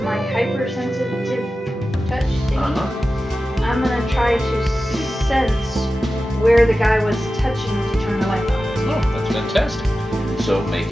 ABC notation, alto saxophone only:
X:1
M:4/4
L:1/8
Q:"Swing 16ths" 1/4=110
K:C
V:1 name="Alto saxophone"
d c B4- B z | z2 G2 G A2 c | A2 G4 z2 | z2 G2 G A2 c |
A2 G4 z2 |]